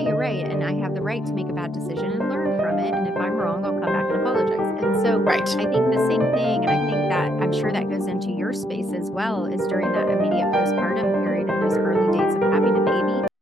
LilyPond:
<<
  \new Staff \with { instrumentName = "Grand piano" } { \time 4/4 \key g \minor \tempo 4 = 127 ees''4 d''2 r4 | bes'8 c''8 d''16 ees''16 f''8 g''8 c''8 d''8 d''8 | c''8 bes'8 a'8 g'8 bes'16 a'16 bes'8 c''8. d''16 | a'8 c''8 d''16 ees''16 f''8 g''8 d''8 c''8 a'8 |
g'2.~ g'8 r8 | bes'16 d''16 c''16 ees''16 d''16 ees''16 f''16 a''16 <bes' d'' g''>8 c''8 d''16 c''16 d''16 bes'16 | c''16 a'16 bes'8 a'16 f'16 g'8 bes'16 a'16 bes'8 c''8. d''16 | }
  \new Staff \with { instrumentName = "Grand piano" } { \time 4/4 \key g \minor d16 d'16 bes16 g'16 d16 d'16 bes16 g'16 d16 a16 d'16 fis'16 d16 a16 d'16 fis'16 | g16 g16 d'16 g'16 g16 g16 d'16 g'16 g16 g16 d'16 g'16 g16 g16 d'16 g'16 | g16 g16 ees'16 g'16 g16 g16 ees'16 g'16 g16 g16 d'16 g'16 g16 g16 d'16 g'16 | c16 c'16 a16 ees'16 c16 c'16 a16 ees'16 d16 bes16 d'16 g'16 d16 a16 d'16 fis'16 |
g16 bes16 d'16 g'16 g16 bes16 d'16 g'16 g16 bes16 d'16 g'16 g16 bes16 d'16 g'16 | g16 d'16 bes16 g'16 g16 d'16 bes16 g'16 g16 d'16 bes16 g'16 g16 d'16 bes16 g'16 | g16 ees'16 g16 g'16 g16 ees'16 g16 g'16 g16 d'16 bes16 g'16 g16 d'16 bes16 g'16 | }
>>